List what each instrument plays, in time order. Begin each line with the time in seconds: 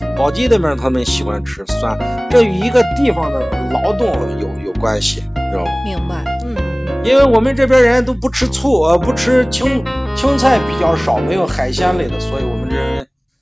Already playing: fretless electric bass A#1, grand piano F#3 C#4 F4
0.02 grand piano D#5
0.17 grand piano C#5
0.46 fretless electric bass C#2
1.07 fretless electric bass C#2, grand piano F#3 C#4 F4
1.57 muted fretless electric bass stroke
1.69 fretless electric bass G#1, grand piano D#5
1.99 grand piano A#3 C4 F#4 F5
2.18 grand piano F#5, muted fretless electric bass stroke
2.30 fretless electric bass D#2, grand piano G#5
2.61 grand piano F#5
2.80 grand piano F5
2.91 fretless electric bass C2
3.23 grand piano D#5
3.41 grand piano C#5
3.52 fretless electric bass C2, grand piano F#5
3.71 grand piano F5
3.84 grand piano D#5
4.01 grand piano C#5
4.13 fretless electric bass C#2, grand piano C3 D#4 F4
4.62 muted fretless electric bass stroke
4.75 fretless electric bass G#1
5.36 fretless electric bass C2, grand piano F5
5.66 grand piano G#5
5.97 fretless electric bass C2
6.26 grand piano F5
6.56 fretless electric bass C#2, grand piano C5
6.87 grand piano C4 D#4 F4 C#5
7.05 grand piano A#4, muted fretless electric bass stroke
7.19 fretless electric bass G#1
7.81 fretless electric bass A#1
8.42 fretless electric bass C2
9.01 fretless electric bass C#2, grand piano F3 A#3 D#4 G#4 A#4
9.10 grand piano C5
9.64 fretless electric bass A#1, tenor saxophone C#4
9.86 tenor saxophone C4
9.95 fretless electric bass C2
10.06 tenor saxophone G#3
10.25 fretless electric bass C#2, tenor saxophone G#3
10.55 grand piano F3 A#3 D#4 G#4 C5
10.86 fretless electric bass D#2
11.16 grand piano D3 G3 C4 F4 A4
11.35 muted fretless electric bass stroke
11.48 fretless electric bass G1
11.77 grand piano D3 G3 C4 F4 A4
12.09 fretless electric bass A1, tenor saxophone A3
12.40 fretless electric bass A#1
12.65 tenor saxophone A3
12.70 fretless electric bass C2, tenor saxophone A#3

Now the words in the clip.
宝鸡那边他们喜欢吃酸，这与一个地方的劳动有有关系，你知道不？明白？嗯嗯嗯，因为我们这边人都不吃醋，呃，不吃青青菜比较少，没有海鲜类的，所以我们这人